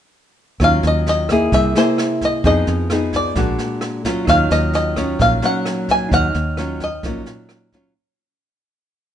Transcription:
0.60 0.82 D#2 medium
0.60 1.50 D#3 soft
0.60 1.26 F#3 soft
0.60 1.26 C#4 medium
0.60 1.26 F4 medium
0.60 kick soft
0.60 cross-stick soft
0.60 snare soft
0.64 0.86 F5 medium
0.83 1.48 D#2 medium
0.83 snare soft
0.87 1.08 D#5 medium
1.07 1.54 D#5 medium
1.07 snare soft
1.29 1.72 A#3 soft
1.29 1.73 E4 medium
1.29 1.73 G#4 medium
1.29 kick soft
1.29 cross-stick medium
1.29 snare soft
1.52 1.73 C2 medium
1.52 2.42 C3 medium
1.52 1.77 E5 medium
1.52 kick soft
1.52 snare soft
1.75 2.43 A#3 medium
1.75 2.43 E4 medium
1.75 2.43 G#4 medium
1.75 2.19 C5 medium
1.75 snare soft
1.98 cross-stick soft
1.98 snare soft
2.21 2.45 D#5 medium
2.21 kick soft
2.21 snare soft
2.44 2.65 F2 medium
2.44 3.34 F3 medium
2.44 2.87 B3 soft
2.44 2.87 D#4 soft
2.44 2.87 G#4 medium
2.44 3.16 D#5 medium
2.44 kick medium
2.44 snare soft
2.67 3.32 F2 medium
2.67 snare soft
2.90 3.33 B3 medium
2.90 3.33 D#4 medium
2.90 3.33 G#4 medium
2.90 cross-stick medium
2.90 snare soft
3.13 4.02 D5 medium
3.13 kick soft
3.13 snare soft
3.35 3.57 A#1 medium
3.35 4.26 A#2 soft
3.35 4.01 G#3 soft
3.35 4.02 D4 soft
3.35 4.02 F#4 medium
3.35 kick medium
3.35 snare soft
3.58 snare soft
3.81 cross-stick medium
3.81 snare soft
4.05 4.93 F#3 medium
4.05 4.93 C#4 medium
4.05 4.94 F4 medium
4.05 kick soft
4.05 snare soft
4.25 4.49 D#2 medium
4.25 5.18 D#3 medium
4.25 6.07 D#4 soft
4.25 kick soft
4.25 cross-stick medium
4.25 snare soft
4.29 6.09 C#5 soft
4.29 4.50 F5 medium
4.29 6.10 F6 medium
4.50 5.16 D#2 medium
4.50 4.74 D#5 medium
4.50 snare soft
4.73 5.21 D#5 medium
4.73 snare soft
4.96 5.39 F#3 medium
4.96 5.39 C#4 medium
4.96 5.39 F4 medium
4.96 kick soft
4.96 cross-stick soft
4.96 snare soft
5.19 5.41 A#1 medium
5.19 6.09 A#2 medium
5.19 5.44 F5 medium
5.19 kick medium
5.19 snare soft
5.42 6.31 F#3 medium
5.42 6.31 C#4 medium
5.42 5.87 F#5 medium
5.42 snare soft
5.65 cross-stick soft
5.65 snare soft
5.89 6.13 G#5 medium
5.89 kick soft
5.89 snare soft
6.09 6.33 D#2 medium
6.09 7.01 D#3 soft
6.09 7.90 D#4 soft
6.09 7.92 C#5 soft
6.09 kick medium
6.09 snare soft
6.14 6.83 F#5 medium
6.14 7.93 F6 medium
6.34 6.99 D#2 medium
6.34 snare soft
6.57 6.87 F#3 soft
6.57 6.88 C#4 soft
6.57 6.88 F4 medium
6.57 cross-stick medium
6.57 snare soft
6.80 7.70 D#5 medium
6.80 kick soft
6.80 snare soft
7.03 7.25 A#1 medium
7.03 7.93 A#2 soft
7.03 7.69 F#3 medium
7.03 7.69 C#4 medium
7.03 7.69 F4 soft
7.03 kick medium
7.03 snare soft
7.26 snare soft
7.49 cross-stick medium
7.49 snare soft
7.72 7.92 F#3 medium
7.72 7.92 C#4 medium
7.72 7.93 F4 medium
7.72 kick soft
7.72 snare soft

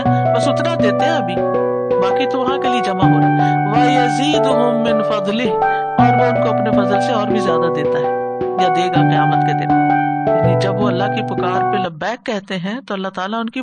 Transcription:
0.00 0.26 C#5 medium
0.05 2.98 B2 medium
0.05 0.43 B3 medium
0.05 0.63 F#5 medium
0.25 0.80 E5 medium
0.43 0.78 D5 medium
0.79 1.17 B3 medium
0.79 1.37 D5 medium
1.00 1.54 G5 medium
1.37 1.74 F#4 medium
1.37 1.91 C#5 medium
1.54 1.90 B4 medium
1.91 2.28 B4 medium
2.11 2.65 G5 soft
2.48 2.85 F#4 medium
2.65 3.22 F#5 medium
3.02 5.95 D3 medium
3.02 3.39 D4 medium
3.02 3.21 G5 medium
3.22 3.76 G5 medium
3.39 3.75 F#5 medium
3.76 4.13 D4 medium
3.76 4.33 F#5 medium
3.96 4.50 G5 medium
4.33 4.71 A4 medium
4.33 4.88 E5 medium
4.51 4.86 D5 medium
4.88 5.25 D5 medium
5.45 5.82 A4 medium
5.62 6.19 G5 medium
5.99 8.91 B2 medium
5.99 6.36 B3 medium
5.99 6.56 F#5 medium
6.18 6.73 E5 medium
6.35 6.72 D5 medium
6.73 7.10 B3 medium
6.73 7.30 D5 medium
6.93 7.47 G5 medium
7.30 7.67 F#4 medium
7.48 7.83 B4 medium
7.85 8.21 B4 medium
8.04 8.58 G5 soft
8.41 8.78 F#4 medium
8.59 9.15 F#5 medium
8.95 10.40 D3 medium
8.95 9.32 D4 medium
8.95 9.14 G5 medium
9.15 9.69 G5 medium
9.33 9.68 F#5 medium
9.70 10.07 D4 medium
9.70 10.26 F#5 medium
9.90 10.44 G5 medium
10.27 10.44 A4 medium
10.27 10.64 E5 medium
10.43 11.86 B2 medium
10.43 11.01 B4 medium
10.81 11.18 B3 medium
11.01 11.55 G5 soft
11.38 11.75 F#4 medium
11.55 11.86 F#5 medium

